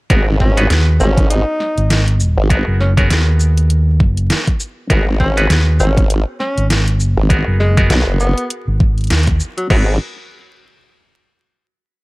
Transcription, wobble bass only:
0.10 G#1
1.00 G#1
2.37 G#1
4.90 G#1
5.80 G#1
7.17 G#1
7.90 B1
8.07 F#1
9.70 G#1

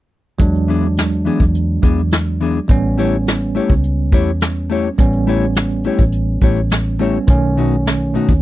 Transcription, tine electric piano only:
0.39 F#3 G#3 D4
2.68 G3 B3 C#4
4.98 G3 B3 C#4
7.00 G3 B3 C#4
7.27 D#3 A3 C#4

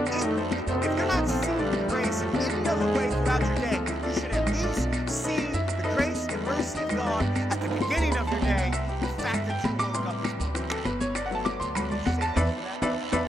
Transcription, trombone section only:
0.07 B2 B3
0.23 A2 A3
0.68 C3 C4
1.13 D#3 D#4
1.29 C3 C4
1.43 E3 E4
1.59 G2 G3
1.89 A2 A3
2.35 C3 C4
2.50 G#2 G#3

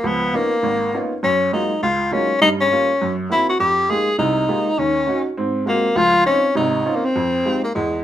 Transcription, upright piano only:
0.04 C#2 F3
0.34 A#3 B3 C#4 D#4 F4
0.63 G#1
0.93 A#3 B3 C#4 D#4 F4
1.23 F#2
1.52 F#3 G#3 A#3 D#4 F4
1.83 C#2
2.11 F#3 G#3 A#3 D#4 F4
2.41 G2 G3
2.71 G3 A#3 F4
3.02 F#2
3.30 A#3 C4 E4 F#4
3.60 F2
3.89 G#3 A#3 D#4 F4 G4
4.18 C2 C3
4.49 G#3 A#3 D#4 F4 G4
4.78 D#2 D#3
5.07 C#4 D#4 F#4
5.37 G#2 C4
5.66 G#3 A#3 C4 F4 F#4
5.96 C#2 F3
6.25 C4 C#4 D#4 F4
6.55 G#1 C3
6.85 C4 C#4 D#4 F4
7.16 F2
7.45 G#3 D#4 F4 G4
7.76 E2

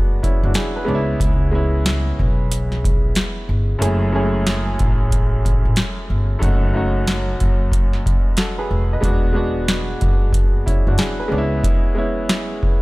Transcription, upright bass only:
Already playing: F#1
0.43 F#1
0.88 C#2
1.20 C#2
2.20 B1
3.49 G1
3.81 F#1
4.80 A1
5.65 A1
6.10 G1
6.42 F#1
7.41 F#1
8.71 F1
9.03 E1
10.02 F#1
10.87 F#1
11.32 C#2

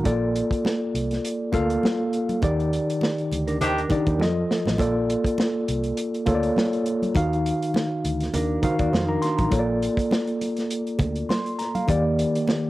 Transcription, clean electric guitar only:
3.47 D4 A#4
3.61 D#4 C5
3.77 D4 A#4
8.34 D4 A#4
8.64 D#4 C5
8.79 F#4 D5
8.92 D#4 C5
9.08 D4 A#4

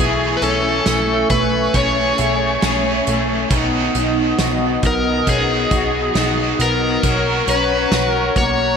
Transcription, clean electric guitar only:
Already playing: E3
0.42 C#4
1.30 A3
1.74 C#4
2.18 G#4
2.63 C#4
3.07 A3
3.51 D#3
3.95 D#4
4.39 F#4
4.83 B3
5.27 C#4
5.49 D#4
5.71 F#4
6.16 D#4
6.60 B3
7.48 C#4
7.92 F#4
8.36 A#3

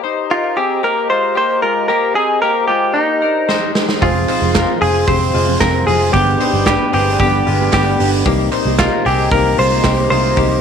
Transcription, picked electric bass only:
4.02 F1
4.42 F1
4.82 F1
5.08 F1
5.35 F1
5.61 F1
5.87 F1
6.14 G1
6.53 G1
6.94 G1
7.20 G1
7.47 G1
7.73 G1
8.00 G1
8.26 C2
8.65 C2
9.06 C2
9.32 C2
9.58 C2
9.84 C2
10.11 C2
10.37 C2

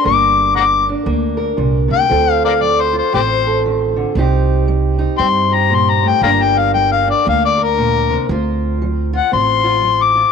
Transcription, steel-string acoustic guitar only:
0.04 G2 A#3 D4 A#4
0.55 G3
0.89 D4
1.06 D3 A#3
1.37 A#4
1.57 A#2
1.88 C3
2.09 D3 C4 F4 A4
2.61 F#3
2.93 F4
3.12 A2 C4
3.47 A4
3.66 D#3
3.96 D3
4.16 C3 C4 D#4 G4
4.68 G3
4.98 D#4
5.19 G2 C4
5.51 G4
5.70 A#2
6.03 A2
6.22 G2 A#3 D4 A#4
6.75 G3
7.07 D4
7.25 D3 A#3
7.58 A#4
7.78 A#2
8.10 C3
8.30 D3 C4 F4
8.82 F#3
9.13 F4
9.32 A2 C4
9.64 F4
9.82 F#3
10.15 F4

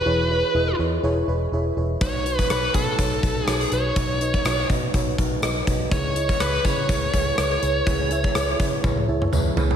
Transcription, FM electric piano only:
Already playing: E3 E4 G#4 B4 C#5 E5
0.06 E3 E4 G#4 B4 C#5
0.30 E4 G#4 B4 C#5
0.54 E4 G#4 B4 D#5
0.79 E4 G#4 B4 C#5
1.03 E4 G#4 B4 C#5
1.28 E4 G#4 B4 C#5 B5
1.53 E4 G#4 B4 C#5 E5
1.77 E4 G#4 B4 C#5
2.01 B2 D#4 F#4 B4 C#5
2.25 D#4 F#4 B4 C#5
2.50 D#4 F#4 C#5
2.74 D#4 F#4 B4 C#5
2.98 D#4 F#4 B4 C#5
3.23 D#4 F#4 B4 C#5
3.47 D#4 F#4 B4 C#5
3.71 D#4 F#4 B4 C#5
3.96 B2 D#4 F#4 B4 C#5
4.21 D#4 F#4 B4 D#5
4.46 D#4 F#4 B4 C#5
4.70 D#4 F#4 B4 D#5
4.94 D#4 F#4 B4 C#5
5.19 D#4 F#4 B4 C#5
5.42 D#4 F#4 B4 D#5
5.67 D#4 F#4 B4 C#5
5.91 C#3 E4 G#4 B4 C#5
6.16 E4 G#4 B4 D#5
6.40 E4 G#4 B4 C#5
6.65 E4 G#4 B4 C#5
6.89 E4 G#4 B4 C#5
7.14 E4 G#4 B4 C#5
7.38 E4 G#4 B4 C#5
7.62 E4 G#4 B4 C#5
7.87 C#3 E4 G#4 B4 C#5
8.11 E4 G#4 B4 E5
8.35 E4 G#4 B4 C#5
8.60 E4 G#4 B4 C#5
8.83 E4 G#4 B4 C#5
9.08 E4 G#4 B4 E5 A5
9.32 E4 G#4 B4 C#5 G#5
9.56 E4 G#4 B4 C#5 B5

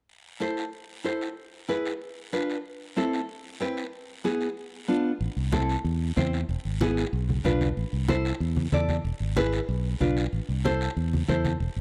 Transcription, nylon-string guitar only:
0.40 E4 A4 C5
1.04 E4 A4 C5
1.68 E4 G#4 B4
2.33 D4 F4 B4
2.96 C4 E4 A4
3.60 C4 E4 B4
4.24 B3 E4 G#4
4.88 B3 D4 F4
5.52 C4 E4 A4
6.16 C4 E4 C5
6.81 B3 E4 G#4
7.44 D4 F4 B4
8.08 E4 A4 C5
8.72 E4 A4 D5
9.36 E4 G#4 B4
10.00 D4 F4 B4
10.64 E4 A4 C5
11.28 E4 A4 C5

